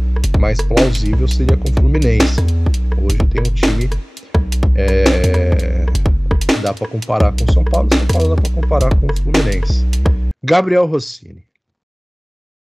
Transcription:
0.00 0.23 B1 medium
0.16 cross-stick medium
0.24 1.12 F#1 medium
0.24 closed hi-hat medium
0.34 kick loud
0.59 cross-stick medium
0.59 closed hi-hat medium
0.77 snare loud
0.95 closed hi-hat medium
1.06 closed hi-hat soft
1.13 1.43 B1 medium
1.13 cross-stick medium
1.31 closed hi-hat medium
1.41 1.48 C#2 medium
1.49 2.37 B1 loud
1.49 kick loud
1.66 closed hi-hat medium
1.77 kick loud
1.95 cross-stick medium
2.02 closed hi-hat medium
2.20 snare loud
2.38 2.68 E2 medium
2.38 cross-stick medium
2.38 closed hi-hat medium
2.48 closed hi-hat soft
2.66 3.09 B1 medium
2.66 kick medium
2.74 closed hi-hat medium
2.92 cross-stick medium
3.09 3.98 F#1 medium
3.09 closed hi-hat medium
3.20 kick loud
3.38 cross-stick medium
3.45 closed hi-hat medium
3.63 snare loud
3.81 closed hi-hat medium
3.92 cross-stick medium
3.92 closed hi-hat soft
4.17 closed hi-hat medium
4.34 5.23 B1 loud
4.34 kick loud
4.34 cross-stick medium
4.52 closed hi-hat medium
4.63 kick loud
4.88 cross-stick medium
4.88 closed hi-hat medium
5.06 snare loud
5.24 5.54 E2 medium
5.24 closed hi-hat medium
5.34 cross-stick medium
5.34 closed hi-hat soft
5.52 5.94 B1 medium
5.52 kick medium
5.59 closed hi-hat medium
5.88 cross-stick medium
5.95 6.49 F#1 medium
5.95 closed hi-hat medium
6.06 kick loud
6.31 kick medium
6.31 cross-stick medium
6.41 closed hi-hat medium
6.49 snare loud
6.66 closed hi-hat medium
6.77 closed hi-hat soft
6.84 cross-stick medium
7.02 closed hi-hat medium
7.20 8.09 B1 loud
7.20 kick loud
7.38 closed hi-hat medium
7.48 kick loud
7.67 cross-stick medium
7.74 closed hi-hat medium
7.92 snare loud
8.09 8.39 E2 loud
8.09 cross-stick medium
8.09 closed hi-hat medium
8.13 closed hi-hat medium
8.15 closed hi-hat medium
8.20 closed hi-hat soft
8.21 closed hi-hat soft
8.25 closed hi-hat soft
8.38 8.80 B1 medium
8.38 kick medium
8.45 closed hi-hat medium
8.63 cross-stick medium
8.81 9.69 F#1 medium
8.81 closed hi-hat medium
8.91 kick loud
9.09 cross-stick medium
9.16 closed hi-hat medium
9.34 snare loud
9.52 closed hi-hat medium
9.63 cross-stick medium
9.70 10.00 B1 medium
9.93 closed hi-hat medium
9.98 10.05 C#2 medium
10.06 10.31 B1 loud
10.06 kick loud
10.06 cross-stick medium

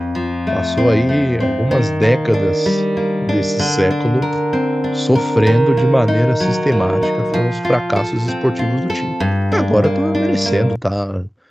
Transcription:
0.00 1.72 F2 medium
0.15 1.78 F3 soft
0.47 1.07 A3 soft
0.78 1.39 C4 medium
1.09 1.78 A3 soft
1.40 1.78 C4 medium
1.71 3.59 D#3 medium
2.03 2.96 A#3 medium
2.34 3.28 D4 medium
2.66 3.66 G3 medium
2.97 4.53 A#3 soft
3.29 3.66 D4 medium
3.59 5.46 D3 medium
3.91 4.83 D4 medium
4.22 5.15 A#4 medium
4.53 5.53 C4 medium
4.84 5.53 D4 medium
5.15 5.53 A#4 medium
5.47 7.33 D#3 medium
5.77 6.71 A#3 medium
6.08 7.01 D#4 medium
6.40 7.40 F#3 medium
6.72 7.40 A#3 medium
7.03 7.40 D#4 medium
7.34 9.23 F3 medium
7.65 8.59 F4 medium
7.96 8.89 A4 medium
8.28 9.27 C4 medium
8.59 9.51 F4 medium
8.90 9.27 A4 medium
9.20 10.76 G2 medium
9.52 10.14 D4 medium
9.84 10.45 A#3 medium
10.15 10.76 D4 medium
10.46 10.76 A#3 medium

